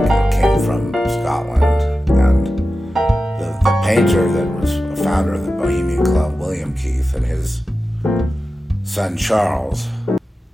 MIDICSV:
0, 0, Header, 1, 4, 480
1, 0, Start_track
1, 0, Key_signature, -1, "major"
1, 0, Tempo, 509771
1, 40, Time_signature, 4, 2, 24, 8
1, 9585, End_track
2, 0, Start_track
2, 0, Title_t, "Upright piano"
2, 0, Program_c, 0, 0
2, 90, Note_on_c, 0, 82, 101
2, 92, Note_on_c, 0, 70, 84
2, 94, Note_on_c, 0, 77, 87
2, 94, Note_on_c, 0, 79, 82
2, 384, Note_off_c, 0, 82, 0
2, 385, Note_off_c, 0, 70, 0
2, 386, Note_off_c, 0, 77, 0
2, 386, Note_off_c, 0, 79, 0
2, 403, Note_on_c, 0, 79, 108
2, 405, Note_on_c, 0, 70, 98
2, 406, Note_on_c, 0, 74, 84
2, 410, Note_on_c, 0, 67, 88
2, 484, Note_off_c, 0, 79, 0
2, 485, Note_off_c, 0, 70, 0
2, 486, Note_off_c, 0, 74, 0
2, 489, Note_off_c, 0, 67, 0
2, 522, Note_on_c, 0, 53, 56
2, 528, Note_on_c, 0, 57, 52
2, 530, Note_on_c, 0, 58, 47
2, 537, Note_on_c, 0, 62, 61
2, 816, Note_off_c, 0, 53, 0
2, 819, Note_off_c, 0, 57, 0
2, 820, Note_off_c, 0, 58, 0
2, 824, Note_off_c, 0, 62, 0
2, 882, Note_on_c, 0, 77, 87
2, 886, Note_on_c, 0, 74, 68
2, 887, Note_on_c, 0, 65, 66
2, 887, Note_on_c, 0, 70, 66
2, 1460, Note_off_c, 0, 77, 0
2, 1462, Note_off_c, 0, 65, 0
2, 1462, Note_off_c, 0, 70, 0
2, 1462, Note_off_c, 0, 74, 0
2, 1520, Note_on_c, 0, 81, 87
2, 1524, Note_on_c, 0, 74, 76
2, 1525, Note_on_c, 0, 69, 68
2, 1529, Note_on_c, 0, 77, 72
2, 1819, Note_off_c, 0, 81, 0
2, 1821, Note_off_c, 0, 69, 0
2, 1821, Note_off_c, 0, 74, 0
2, 1823, Note_off_c, 0, 77, 0
2, 1964, Note_on_c, 0, 52, 63
2, 1969, Note_on_c, 0, 55, 62
2, 1972, Note_on_c, 0, 58, 55
2, 1976, Note_on_c, 0, 61, 67
2, 2705, Note_off_c, 0, 52, 0
2, 2707, Note_off_c, 0, 55, 0
2, 2709, Note_off_c, 0, 58, 0
2, 2710, Note_off_c, 0, 61, 0
2, 2782, Note_on_c, 0, 82, 99
2, 2786, Note_on_c, 0, 76, 78
2, 2789, Note_on_c, 0, 70, 83
2, 2789, Note_on_c, 0, 79, 80
2, 3370, Note_off_c, 0, 82, 0
2, 3372, Note_off_c, 0, 76, 0
2, 3373, Note_off_c, 0, 70, 0
2, 3373, Note_off_c, 0, 79, 0
2, 3441, Note_on_c, 0, 85, 108
2, 3444, Note_on_c, 0, 82, 86
2, 3446, Note_on_c, 0, 79, 85
2, 3449, Note_on_c, 0, 73, 85
2, 3625, Note_off_c, 0, 85, 0
2, 3628, Note_off_c, 0, 82, 0
2, 3629, Note_off_c, 0, 79, 0
2, 3631, Note_off_c, 0, 73, 0
2, 3733, Note_on_c, 0, 65, 104
2, 3734, Note_on_c, 0, 41, 73
2, 3737, Note_on_c, 0, 49, 63
2, 3738, Note_on_c, 0, 55, 68
2, 3742, Note_on_c, 0, 57, 66
2, 3744, Note_on_c, 0, 60, 85
2, 4177, Note_off_c, 0, 65, 0
2, 4333, Note_off_c, 0, 41, 0
2, 4334, Note_off_c, 0, 49, 0
2, 4335, Note_off_c, 0, 55, 0
2, 4337, Note_off_c, 0, 57, 0
2, 4338, Note_off_c, 0, 60, 0
2, 4356, Note_on_c, 0, 62, 74
2, 4663, Note_off_c, 0, 62, 0
2, 4684, Note_on_c, 0, 62, 67
2, 4709, Note_on_c, 0, 55, 54
2, 4710, Note_on_c, 0, 57, 54
2, 5132, Note_off_c, 0, 62, 0
2, 5153, Note_on_c, 0, 64, 70
2, 5300, Note_on_c, 0, 65, 83
2, 5318, Note_off_c, 0, 64, 0
2, 5621, Note_off_c, 0, 55, 0
2, 5621, Note_off_c, 0, 57, 0
2, 5627, Note_on_c, 0, 66, 79
2, 5643, Note_on_c, 0, 54, 62
2, 5648, Note_off_c, 0, 65, 0
2, 5650, Note_on_c, 0, 57, 56
2, 5654, Note_on_c, 0, 58, 55
2, 5660, Note_on_c, 0, 60, 64
2, 5782, Note_off_c, 0, 54, 0
2, 5786, Note_off_c, 0, 57, 0
2, 5788, Note_off_c, 0, 58, 0
2, 5791, Note_off_c, 0, 60, 0
2, 7039, Note_off_c, 0, 66, 0
2, 7571, Note_on_c, 0, 53, 65
2, 7577, Note_on_c, 0, 57, 59
2, 7579, Note_on_c, 0, 58, 63
2, 7584, Note_on_c, 0, 60, 72
2, 7706, Note_off_c, 0, 53, 0
2, 7708, Note_off_c, 0, 57, 0
2, 7710, Note_off_c, 0, 58, 0
2, 7712, Note_off_c, 0, 60, 0
2, 9487, Note_on_c, 0, 54, 71
2, 9490, Note_on_c, 0, 57, 62
2, 9494, Note_on_c, 0, 61, 56
2, 9497, Note_on_c, 0, 63, 73
2, 9585, Note_off_c, 0, 54, 0
2, 9585, Note_off_c, 0, 57, 0
2, 9585, Note_off_c, 0, 61, 0
2, 9585, Note_off_c, 0, 63, 0
2, 9585, End_track
3, 0, Start_track
3, 0, Title_t, "Upright bass"
3, 0, Program_c, 1, 32
3, 34, Note_on_c, 1, 31, 84
3, 503, Note_off_c, 1, 31, 0
3, 511, Note_on_c, 1, 33, 87
3, 820, Note_off_c, 1, 33, 0
3, 987, Note_on_c, 1, 34, 86
3, 1459, Note_off_c, 1, 34, 0
3, 1468, Note_on_c, 1, 38, 83
3, 1939, Note_off_c, 1, 38, 0
3, 1949, Note_on_c, 1, 36, 93
3, 2259, Note_off_c, 1, 36, 0
3, 2426, Note_on_c, 1, 40, 89
3, 2899, Note_off_c, 1, 40, 0
3, 2909, Note_on_c, 1, 45, 91
3, 3380, Note_off_c, 1, 45, 0
3, 3398, Note_on_c, 1, 43, 83
3, 3865, Note_off_c, 1, 43, 0
3, 3876, Note_on_c, 1, 41, 77
3, 4183, Note_off_c, 1, 41, 0
3, 4352, Note_on_c, 1, 38, 78
3, 4822, Note_off_c, 1, 38, 0
3, 4832, Note_on_c, 1, 40, 71
3, 5140, Note_off_c, 1, 40, 0
3, 5313, Note_on_c, 1, 36, 76
3, 5782, Note_off_c, 1, 36, 0
3, 5788, Note_on_c, 1, 38, 81
3, 6259, Note_off_c, 1, 38, 0
3, 6269, Note_on_c, 1, 36, 73
3, 6739, Note_off_c, 1, 36, 0
3, 6749, Note_on_c, 1, 34, 79
3, 7220, Note_off_c, 1, 34, 0
3, 7227, Note_on_c, 1, 33, 78
3, 7698, Note_off_c, 1, 33, 0
3, 7715, Note_on_c, 1, 38, 76
3, 8182, Note_off_c, 1, 38, 0
3, 8191, Note_on_c, 1, 43, 73
3, 8659, Note_off_c, 1, 43, 0
3, 8670, Note_on_c, 1, 45, 73
3, 8826, Note_off_c, 1, 45, 0
3, 8826, Note_on_c, 1, 43, 53
3, 8983, Note_off_c, 1, 43, 0
3, 8989, Note_on_c, 1, 41, 59
3, 9142, Note_off_c, 1, 41, 0
3, 9147, Note_on_c, 1, 46, 77
3, 9585, Note_off_c, 1, 46, 0
3, 9585, End_track
4, 0, Start_track
4, 0, Title_t, "Muted upright bass strokes"
4, 838, Note_on_c, 9, 29, 45
4, 933, Note_off_c, 9, 29, 0
4, 2275, Note_on_c, 9, 29, 39
4, 2369, Note_off_c, 9, 29, 0
4, 4202, Note_on_c, 9, 29, 35
4, 4296, Note_off_c, 9, 29, 0
4, 5165, Note_on_c, 9, 29, 36
4, 5259, Note_off_c, 9, 29, 0
4, 9585, End_track
0, 0, End_of_file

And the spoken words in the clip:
it came from Scotland, and the the painter that was a founder of the Bohemian Club, William Keith, and his son Charles